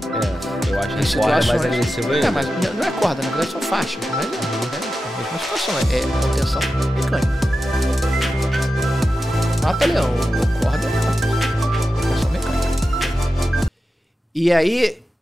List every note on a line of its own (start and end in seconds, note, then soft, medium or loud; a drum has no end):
0.00 2.59 C2 medium
0.00 2.59 C3 medium
0.00 0.39 G3 medium
0.00 0.40 C4 medium
0.00 0.30 C4 medium
0.00 0.40 D4 medium
0.00 2.59 D4 medium
0.00 0.41 E4 medium
0.00 0.30 E4 medium
0.00 0.30 G4 medium
0.00 0.41 B4 medium
0.00 4.98 B4 medium
0.00 0.30 B4 medium
0.00 2.59 E5 medium
0.00 0.30 E5 loud
0.00 closed hi-hat medium
0.00 riser medium
0.13 0.21 E6 medium
0.22 kick loud
0.22 snare soft
0.22 closed hi-hat medium
0.33 0.80 C4 medium
0.33 0.80 E4 medium
0.33 0.80 G4 medium
0.33 0.80 B4 medium
0.33 0.80 D5 loud
0.40 0.99 G3 medium
0.40 0.99 C4 medium
0.40 1.00 D4 medium
0.40 1.00 E4 medium
0.40 closed hi-hat medium
0.44 1.01 B4 medium
0.62 kick medium
0.62 snare medium
0.62 closed hi-hat medium
0.73 0.81 G6 medium
0.82 1.00 C4 medium
0.82 1.00 E4 medium
0.82 1.00 G4 medium
0.82 1.00 B4 medium
0.82 1.00 E5 medium
0.82 closed hi-hat medium
1.00 1.99 G3 medium
1.00 1.99 C4 medium
1.00 1.30 C4 loud
1.00 2.00 D4 medium
1.00 1.30 E4 medium
1.00 2.00 E4 medium
1.00 1.30 G4 medium
1.00 1.30 B4 medium
1.00 1.30 D5 loud
1.00 kick medium
1.00 snare medium
1.00 closed hi-hat medium
1.04 2.01 B4 medium
1.13 1.21 A6 medium
1.22 closed hi-hat medium
1.33 1.52 C4 medium
1.33 1.52 E4 medium
1.33 1.52 G4 medium
1.33 1.52 B4 medium
1.33 1.52 D5 loud
1.33 1.41 G6 medium
1.42 kick loud
1.42 snare medium
1.42 closed hi-hat medium
1.62 1.90 C4 medium
1.62 1.90 E4 medium
1.62 1.90 G4 medium
1.62 1.90 B4 medium
1.62 1.90 E5 loud
1.62 closed hi-hat medium
1.73 1.81 C7 medium
1.82 kick loud
1.82 snare medium
1.82 closed hi-hat medium
1.93 2.40 C4 medium
1.93 2.40 E4 medium
1.93 2.40 G4 medium
1.93 2.40 B4 medium
1.93 2.40 D5 loud
2.01 2.20 G3 medium
2.01 2.20 C4 medium
2.01 2.20 D4 medium
2.01 2.20 E4 medium
2.01 2.21 B4 medium
2.01 closed hi-hat medium
2.13 2.53 G6 medium
2.21 2.60 G3 loud
2.21 2.60 C4 medium
2.21 2.60 D4 medium
2.21 2.60 E4 medium
2.21 2.61 B4 loud
2.21 kick loud
2.21 snare medium
2.21 closed hi-hat medium
2.42 2.60 C4 medium
2.42 2.60 E4 medium
2.42 2.60 G4 medium
2.42 2.60 B4 medium
2.42 2.60 E5 medium
2.42 closed hi-hat medium
2.60 5.00 A2 medium
2.60 5.00 E3 medium
2.60 3.39 A3 medium
2.60 3.40 C4 medium
2.60 5.00 C4 medium
2.60 2.90 C4 medium
2.60 2.90 E4 medium
2.60 3.41 E4 medium
2.60 2.90 G4 medium
2.60 3.41 G4 medium
2.60 2.90 A4 medium
2.60 2.90 E5 loud
2.60 5.00 G5 medium
2.60 kick loud
2.60 snare medium
2.60 closed hi-hat medium
2.64 3.42 B4 medium
2.82 snare medium
2.82 closed hi-hat medium
2.93 3.12 C4 medium
2.93 3.12 E4 medium
2.93 3.12 G4 medium
2.93 3.12 A4 medium
2.93 3.12 E5 loud
3.02 kick loud
3.02 snare medium
3.02 closed hi-hat medium
3.22 3.41 C4 medium
3.22 3.41 E4 medium
3.22 3.41 G4 medium
3.22 3.41 A4 medium
3.22 3.41 G5 loud
3.22 snare medium
3.22 closed hi-hat medium
3.33 3.41 E6 medium
3.40 4.19 A3 medium
3.40 4.20 C4 medium
3.40 3.70 C4 medium
3.40 3.70 E4 medium
3.40 4.21 E4 medium
3.40 3.70 G4 medium
3.40 4.21 G4 medium
3.40 3.70 A4 medium
3.40 3.70 E5 loud
3.40 kick loud
3.40 snare medium
3.40 closed hi-hat medium
3.44 4.22 B4 medium
3.62 snare medium
3.62 closed hi-hat medium
3.73 3.92 C4 medium
3.73 3.92 E4 medium
3.73 3.92 G4 medium
3.73 3.92 A4 medium
3.73 3.92 E5 loud
3.82 kick loud
3.82 snare medium
3.82 closed hi-hat medium
4.02 4.21 C4 medium
4.02 4.21 E4 medium
4.02 4.21 G4 medium
4.02 4.21 A4 medium
4.02 4.21 G5 loud
4.02 snare medium
4.02 closed hi-hat medium
4.13 4.21 E6 medium
4.20 4.59 A3 medium
4.20 4.60 C4 medium
4.20 4.50 C4 loud
4.20 4.50 E4 medium
4.20 4.61 E4 medium
4.20 4.50 G4 medium
4.20 4.61 G4 medium
4.20 4.50 A4 medium
4.20 4.50 E5 loud
4.20 4.32 E6 medium
4.20 kick loud
4.20 snare medium
4.20 closed hi-hat medium
4.24 4.62 B4 medium
4.33 snare medium
4.42 snare medium
4.42 closed hi-hat medium
4.53 4.61 C4 medium
4.53 4.61 E4 medium
4.53 4.61 G4 medium
4.53 4.61 A4 medium
4.53 4.61 E5 loud
4.53 snare medium
4.60 5.00 A3 medium
4.60 5.00 C4 medium
4.60 4.90 C4 loud
4.60 4.90 E4 medium
4.60 5.01 E4 medium
4.60 4.90 G4 medium
4.60 5.01 G4 medium
4.60 4.90 A4 medium
4.60 4.90 E5 loud
4.60 4.72 E6 medium
4.60 kick loud
4.60 snare loud
4.60 closed hi-hat medium
4.64 5.02 B4 medium
4.73 snare medium
4.82 snare loud
4.82 closed hi-hat medium
4.93 5.01 C4 medium
4.93 5.01 E4 medium
4.93 5.01 G4 medium
4.93 5.01 A4 medium
4.93 5.01 E5 loud
4.93 snare medium
5.02 5.21 C4 loud
5.02 5.21 E4 medium
5.02 5.21 G4 medium
5.02 5.21 A4 medium
5.02 5.21 E5 loud
5.02 reverse cymbal medium
5.22 5.41 C4 loud
5.22 5.41 E4 medium
5.22 5.41 G4 medium
5.22 5.41 A4 medium
5.22 5.41 E5 loud
5.42 5.61 C4 loud
5.42 5.61 E4 medium
5.42 5.61 G4 medium
5.42 5.61 A4 medium
5.42 5.61 E5 loud
5.42 snare medium
5.55 snare medium
5.62 5.81 C4 loud
5.62 5.81 E4 medium
5.62 5.81 G4 loud
5.62 5.81 A4 loud
5.62 5.81 E5 loud
5.69 snare loud
5.82 6.11 C2 loud
5.82 6.10 C4 loud
5.82 6.10 E4 medium
5.82 6.10 G4 medium
5.82 6.10 B4 loud
5.82 6.10 D5 loud
5.82 6.10 D6 loud
5.82 kick loud
5.82 closed hi-hat medium
5.82 crash loud
6.02 closed hi-hat medium
6.13 6.40 C2 loud
6.13 6.32 C4 loud
6.13 6.32 E4 medium
6.13 6.32 G4 medium
6.13 6.32 B4 medium
6.13 6.32 D5 loud
6.13 6.32 D6 loud
6.22 closed hi-hat medium
6.33 closed hi-hat medium
6.37 closed hi-hat medium
6.42 6.71 C2 loud
6.42 6.70 C4 loud
6.42 6.70 E4 medium
6.42 6.70 G4 medium
6.42 6.70 B4 medium
6.42 6.70 E5 loud
6.42 6.70 E6 loud
6.42 kick medium
6.42 closed hi-hat medium
6.53 6.61 E6 medium
6.62 clap loud
6.62 closed hi-hat medium
6.73 7.20 C2 loud
6.73 7.20 C4 medium
6.73 7.20 E4 medium
6.73 7.20 G4 medium
6.73 7.20 B4 medium
6.73 7.20 D5 loud
6.73 7.20 D6 loud
6.82 closed hi-hat medium
7.02 closed hi-hat medium
7.13 7.21 G6 medium
7.22 7.40 C2 loud
7.22 7.40 C4 medium
7.22 7.40 E4 medium
7.22 7.40 G4 medium
7.22 7.40 B4 medium
7.22 7.40 E5 medium
7.22 7.40 E6 medium
7.22 kick loud
7.22 closed hi-hat medium
7.42 7.71 C2 medium
7.42 7.70 C4 loud
7.42 7.70 E4 medium
7.42 7.70 G4 medium
7.42 7.70 B4 loud
7.42 7.70 D5 loud
7.42 7.70 D6 loud
7.42 kick loud
7.42 closed hi-hat medium
7.53 7.61 A6 medium
7.62 closed hi-hat medium
7.73 8.00 C2 medium
7.73 7.92 C4 loud
7.73 7.92 E4 medium
7.73 7.92 G4 medium
7.73 7.92 B4 medium
7.73 7.92 D5 loud
7.73 7.92 D6 loud
7.73 7.81 G6 medium
7.82 closed hi-hat medium
7.93 closed hi-hat medium
7.98 closed hi-hat medium
8.02 8.31 C2 loud
8.02 8.30 C4 loud
8.02 8.30 E4 medium
8.02 8.30 G4 medium
8.02 8.30 B4 medium
8.02 8.30 E5 loud
8.02 8.30 E6 loud
8.02 closed hi-hat medium
8.13 8.22 C7 medium
8.22 clap loud
8.22 closed hi-hat medium
8.33 8.80 C2 loud
8.33 8.80 C4 medium
8.33 8.80 E4 medium
8.33 8.80 G4 medium
8.33 8.80 B4 medium
8.33 8.80 D5 loud
8.33 8.80 D6 loud
8.42 closed hi-hat medium
8.53 8.93 G6 loud
8.53 clap soft
8.62 closed hi-hat medium
8.82 9.00 C2 loud
8.82 9.00 C4 medium
8.82 9.00 E4 medium
8.82 9.00 G4 medium
8.82 9.00 B4 medium
8.82 9.00 E5 medium
8.82 9.00 E6 medium
8.82 closed hi-hat medium
9.02 9.31 A1 loud
9.02 9.30 C4 loud
9.02 9.30 E4 medium
9.02 9.30 G4 loud
9.02 9.30 A4 medium
9.02 9.30 E5 loud
9.02 9.30 E6 loud
9.02 kick loud
9.02 closed hi-hat medium
9.22 closed hi-hat medium
9.33 9.60 A1 loud
9.33 9.52 C4 loud
9.33 9.52 E4 medium
9.33 9.52 G4 medium
9.33 9.52 A4 medium
9.33 9.52 E5 loud
9.33 9.52 E6 loud
9.42 closed hi-hat medium
9.53 closed hi-hat soft
9.58 closed hi-hat medium
9.62 9.91 A1 loud
9.62 9.90 C4 loud
9.62 9.90 E4 medium
9.62 9.90 G4 medium
9.62 9.90 A4 medium
9.62 9.90 G5 loud
9.62 9.90 G6 loud
9.62 kick medium
9.62 closed hi-hat medium
9.73 9.82 E6 medium
9.82 clap loud
9.82 closed hi-hat medium
9.93 10.40 A1 loud
9.93 10.40 C4 medium
9.93 10.40 E4 medium
9.93 10.40 G4 medium
9.93 10.40 A4 medium
9.93 10.40 D5 loud
9.93 10.40 D6 loud
10.02 closed hi-hat medium
10.22 closed hi-hat medium
10.33 10.42 G6 medium
10.42 10.60 A1 loud
10.42 10.60 C4 medium
10.42 10.60 E4 medium
10.42 10.60 G4 medium
10.42 10.60 A4 medium
10.42 10.60 G5 medium
10.42 10.60 G6 medium
10.42 kick loud
10.42 closed hi-hat medium
10.62 10.91 A1 loud
10.62 10.90 C4 loud
10.62 10.90 E4 loud
10.62 10.90 G4 loud
10.62 10.90 A4 medium
10.62 10.90 E5 loud
10.62 10.90 E6 loud
10.62 kick loud
10.62 closed hi-hat medium
10.73 10.81 A6 medium
10.82 closed hi-hat medium
10.93 11.20 A1 medium
10.93 11.12 C4 medium
10.93 11.12 E4 medium
10.93 11.12 G4 medium
10.93 11.12 A4 medium
10.93 11.12 E5 loud
10.93 11.12 E6 loud
11.02 closed hi-hat medium
11.13 closed hi-hat soft
11.18 closed hi-hat medium
11.22 11.51 A1 loud
11.22 11.50 C4 loud
11.22 11.50 E4 medium
11.22 11.50 G4 medium
11.22 11.50 A4 medium
11.22 11.50 G5 loud
11.22 11.31 G6 medium
11.22 11.50 G6 loud
11.22 closed hi-hat medium
11.33 11.39 E6 medium
11.42 11.49 E6 medium
11.42 clap loud
11.42 closed hi-hat medium
11.53 12.00 A1 loud
11.53 12.00 C4 medium
11.53 12.00 E4 medium
11.53 12.00 G4 medium
11.53 12.00 A4 medium
11.53 12.00 D5 loud
11.53 12.00 D6 loud
11.62 11.93 D6 medium
11.62 closed hi-hat medium
11.73 clap soft
11.82 closed hi-hat medium
12.02 12.24 A1 loud
12.02 12.20 C4 medium
12.02 12.20 E4 medium
12.02 12.20 G4 medium
12.02 12.20 A4 medium
12.02 12.20 G5 medium
12.02 12.20 G6 medium
12.02 closed hi-hat medium
12.22 12.51 F1 loud
12.22 12.50 C4 loud
12.22 12.50 E4 loud
12.22 12.50 F4 medium
12.22 12.50 A4 medium
12.22 12.50 E5 loud
12.22 12.50 E6 loud
12.22 kick loud
12.22 closed hi-hat medium
12.42 closed hi-hat medium
12.53 12.80 F1 loud
12.53 12.72 C4 loud
12.53 12.72 E4 medium
12.53 12.72 F4 medium
12.53 12.72 A4 medium
12.53 12.72 E5 loud
12.53 12.72 E6 loud
12.62 closed hi-hat medium
12.73 closed hi-hat soft
12.78 closed hi-hat medium
12.82 13.11 F1 loud
12.82 13.10 C4 loud
12.82 13.10 E4 medium
12.82 13.10 F4 medium
12.82 13.10 A4 medium
12.82 13.10 F5 loud
12.82 13.10 F6 loud
12.82 kick medium
12.82 closed hi-hat medium
12.93 13.01 E6 medium
13.02 clap loud
13.02 closed hi-hat medium
13.13 13.60 F1 loud
13.13 13.60 C4 medium
13.13 13.60 E4 medium
13.13 13.60 F4 medium
13.13 13.60 A4 medium
13.13 13.60 D5 loud
13.13 13.60 D6 loud
13.22 closed hi-hat medium
13.42 closed hi-hat medium
13.53 13.61 G6 medium
13.62 13.68 F1 medium
13.62 13.68 C4 medium
13.62 13.68 E4 medium
13.62 13.68 F4 medium
13.62 13.68 A4 medium
13.62 13.68 F5 medium
13.62 13.68 F6 medium
13.62 kick loud
13.62 closed hi-hat medium